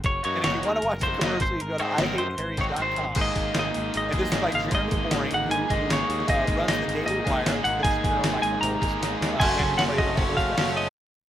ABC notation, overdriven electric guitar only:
X:1
M:4/4
L:1/8
Q:1/4=154
K:Abmix
V:1 name="Overdriven electric guitar"
z [G,B,EG] [G,B,EG] z2 [G,B,EG] [G,B,EG] z | z [E,G,CE] [E,G,CE] z2 [E,G,CE] [E,G,CE] z | [A,B,EA]4- [A,B,EA] [A,B,EA] [A,B,EA]2 | [A,B,EA]4- [A,B,EA] [A,B,EA] [A,B,EA]2 |
[A,B,EA]4- [A,B,EA] [A,B,EA] [A,B,EA]2 | [A,B,EA]4- [A,B,EA] [A,B,EA] [A,B,EA]2 | [G,,D,G,=A,D] [G,A,D] [D,G,A,D]2 [G,,D,G,A,D] [G,A,D] [D,G,A,D] [G,A,D] |]